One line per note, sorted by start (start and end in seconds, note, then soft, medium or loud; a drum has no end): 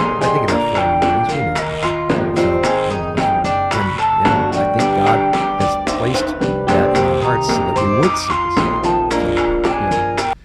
0.00 1.22 A#1 medium
0.00 0.20 G3 soft
0.00 0.20 C4 soft
0.00 0.20 D#4 soft
0.00 0.47 D#4 medium
0.00 0.19 G#4 medium
0.00 0.22 C6 loud
0.21 0.47 G3 soft
0.21 0.48 C4 medium
0.21 0.47 D#4 medium
0.21 0.47 G#4 medium
0.21 0.48 C6 medium
0.21 high bongo soft
0.21 high conga medium
0.21 short guiro medium
0.21 maracas medium
0.48 1.00 D3 medium
0.48 1.00 A#3 medium
0.48 1.01 A#3 medium
0.48 1.01 D4 medium
0.48 1.01 F4 medium
0.48 0.79 A#5 loud
0.48 high bongo medium
0.48 high conga soft
0.48 high timbale medium
0.48 long guiro medium
0.48 maracas medium
0.75 1.33 G5 medium
0.75 high bongo soft
0.75 high conga soft
0.75 high timbale medium
0.75 maracas soft
1.01 1.54 D3 soft
1.01 1.55 A#3 soft
1.01 1.28 D4 medium
1.01 1.55 D4 soft
1.01 1.55 F4 soft
1.01 high bongo medium
1.01 high conga medium
1.01 high timbale medium
1.01 low timbale medium
1.01 short guiro medium
1.01 maracas soft
1.28 2.06 D#2 medium
1.28 1.81 A#4 medium
1.28 1.60 F5 medium
1.28 high bongo soft
1.28 short guiro medium
1.28 maracas medium
1.55 2.38 D#5 medium
1.55 muted nylon-string guitar stroke medium
1.55 high bongo medium
1.55 high conga soft
1.55 high timbale medium
1.55 long guiro medium
1.55 maracas medium
1.83 2.35 F4 medium
1.83 high conga soft
1.83 high timbale medium
1.83 maracas soft
2.09 3.38 G#1 medium
2.09 2.35 D#3 soft
2.09 2.36 G3 soft
2.09 2.36 D#4 soft
2.09 2.35 F4 soft
2.09 high bongo soft
2.09 low bongo medium
2.09 high conga medium
2.09 low timbale medium
2.09 short guiro medium
2.09 maracas soft
2.36 2.63 G3 soft
2.36 2.89 C4 medium
2.36 2.62 D#4 medium
2.36 2.63 F4 medium
2.36 high bongo soft
2.36 high conga medium
2.36 high timbale medium
2.36 short guiro medium
2.36 maracas medium
2.62 3.16 D#3 medium
2.62 3.16 C4 medium
2.62 3.17 D#4 medium
2.62 3.17 G#4 medium
2.62 high bongo medium
2.62 high timbale medium
2.62 long guiro medium
2.62 maracas medium
2.90 3.43 D#4 medium
2.90 high bongo soft
2.90 high conga soft
2.90 maracas soft
3.17 3.70 C4 soft
3.17 3.71 D#4 medium
3.17 3.71 G#4 soft
3.17 3.43 G5 medium
3.17 high bongo medium
3.17 high conga medium
3.17 high timbale medium
3.17 low timbale medium
3.17 short guiro medium
3.17 maracas soft
3.44 4.21 F#1 medium
3.44 3.71 D4 medium
3.44 3.70 G5 medium
3.44 high bongo soft
3.44 high conga soft
3.44 short guiro medium
3.44 maracas medium
3.71 3.98 F#4 medium
3.71 3.97 B5 loud
3.71 muted nylon-string guitar stroke medium
3.71 high bongo medium
3.71 high conga soft
3.71 high timbale medium
3.71 long guiro medium
3.71 maracas medium
3.98 4.25 A4 medium
3.98 4.49 A5 medium
3.98 high conga soft
3.98 high timbale medium
3.98 maracas soft
4.24 5.53 G1 medium
4.24 4.51 D3 soft
4.24 4.51 A3 soft
4.24 4.51 D4 soft
4.24 4.78 F#4 medium
4.24 4.50 F#4 soft
4.24 high bongo soft
4.24 low bongo medium
4.24 high conga medium
4.24 high timbale medium
4.24 low timbale medium
4.24 short guiro medium
4.24 maracas soft
4.51 4.78 A3 soft
4.51 4.78 D4 medium
4.51 4.78 F#4 medium
4.51 6.11 G5 medium
4.51 high bongo soft
4.51 high conga medium
4.51 short guiro medium
4.51 maracas medium
4.78 5.32 D3 medium
4.78 5.31 G3 medium
4.78 5.32 B3 medium
4.78 5.32 D4 medium
4.78 5.32 G4 medium
4.78 high bongo medium
4.78 high timbale medium
4.78 long guiro medium
4.78 maracas medium
5.06 high bongo soft
5.06 high conga soft
5.06 high timbale loud
5.06 maracas soft
5.32 5.85 G3 soft
5.32 5.85 B3 soft
5.32 5.86 D4 soft
5.32 5.59 G4 medium
5.32 5.86 G4 soft
5.32 high bongo medium
5.32 high conga medium
5.32 high timbale medium
5.32 low timbale soft
5.32 short guiro medium
5.32 maracas soft
5.60 6.37 D2 medium
5.60 6.13 D5 medium
5.60 high bongo soft
5.60 high conga soft
5.60 short guiro medium
5.60 maracas medium
5.86 muted nylon-string guitar stroke medium
5.86 high bongo medium
5.86 high conga soft
5.86 high timbale medium
5.86 long guiro medium
5.86 maracas medium
6.14 6.66 B4 medium
6.14 high conga soft
6.14 high timbale medium
6.14 maracas soft
6.40 7.69 C2 medium
6.40 6.66 G3 soft
6.40 6.67 B3 soft
6.40 6.67 D4 soft
6.40 6.66 G4 soft
6.40 high bongo soft
6.40 low bongo medium
6.40 high conga medium
6.40 short guiro medium
6.40 maracas soft
6.67 6.94 G3 soft
6.67 6.94 B3 medium
6.67 7.20 C4 medium
6.67 6.94 D4 medium
6.67 6.93 G4 medium
6.67 high bongo soft
6.67 high conga medium
6.67 low timbale loud
6.67 short guiro medium
6.67 maracas medium
6.94 7.47 C3 medium
6.94 7.46 D#3 medium
6.94 7.47 A#3 medium
6.94 7.47 C4 medium
6.94 7.48 G4 medium
6.94 high bongo medium
6.94 high conga soft
6.94 high timbale medium
6.94 long guiro medium
6.94 maracas medium
7.22 7.74 D#4 medium
7.22 7.79 A#5 medium
7.22 high bongo soft
7.22 high conga soft
7.22 maracas soft
7.47 8.01 D#3 soft
7.47 8.01 A#3 soft
7.47 8.01 C4 soft
7.47 8.02 G4 soft
7.47 high bongo medium
7.47 high conga medium
7.47 high timbale medium
7.47 low timbale medium
7.47 short guiro medium
7.47 maracas soft
7.76 8.52 F2 medium
7.76 8.02 C4 medium
7.76 8.32 D6 loud
7.76 high bongo soft
7.76 high conga soft
7.76 short guiro medium
7.76 maracas medium
8.02 8.29 D#4 medium
8.02 muted nylon-string guitar stroke soft
8.02 high bongo medium
8.02 high conga soft
8.02 high timbale medium
8.02 long guiro medium
8.02 maracas medium
8.30 8.56 F4 medium
8.30 8.86 C6 medium
8.30 high conga soft
8.30 high timbale medium
8.30 maracas soft
8.56 9.84 A#1 medium
8.56 8.82 D#3 soft
8.56 8.82 A3 soft
8.56 8.82 C4 soft
8.56 9.09 D#4 medium
8.56 8.81 F4 medium
8.56 high bongo soft
8.56 low bongo medium
8.56 high conga medium
8.56 high timbale medium
8.56 low timbale medium
8.56 short guiro medium
8.56 maracas soft
8.83 9.10 D#3 medium
8.83 9.09 A3 medium
8.83 9.09 C4 medium
8.83 9.09 F4 medium
8.83 9.11 A5 medium
8.83 high bongo soft
8.83 high conga medium
8.83 short guiro medium
8.83 maracas medium
9.10 9.63 F3 medium
9.10 9.63 G#3 medium
9.10 9.63 A#3 medium
9.10 9.64 D4 medium
9.10 9.64 F4 medium
9.10 9.18 A#5 medium
9.10 high bongo medium
9.10 high conga soft
9.10 high timbale medium
9.10 long guiro medium
9.10 maracas medium
9.37 9.45 G#5 medium
9.37 high bongo soft
9.37 high conga soft
9.37 high timbale medium
9.37 maracas soft
9.64 10.17 F3 soft
9.64 10.17 G#3 soft
9.64 9.90 D4 medium
9.64 10.17 D4 soft
9.64 10.18 F4 medium
9.64 10.21 G#5 medium
9.64 high bongo medium
9.64 high conga medium
9.64 high timbale medium
9.64 low timbale medium
9.64 short guiro medium
9.64 maracas soft
9.91 10.33 G1 medium
9.91 10.33 A#4 medium
9.91 high bongo soft
9.91 high conga soft
9.91 short guiro medium
9.91 maracas medium
10.18 10.33 G5 medium
10.18 muted nylon-string guitar stroke medium
10.18 high bongo medium
10.18 high conga soft
10.18 high timbale medium
10.18 long guiro medium
10.18 maracas medium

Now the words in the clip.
but I think in our four in the mornings, we know we're not. Yeah. So you know, That's and, right. And and I think God has placed that in our hearts so that we would seek a Savior. So Yeah, yeah.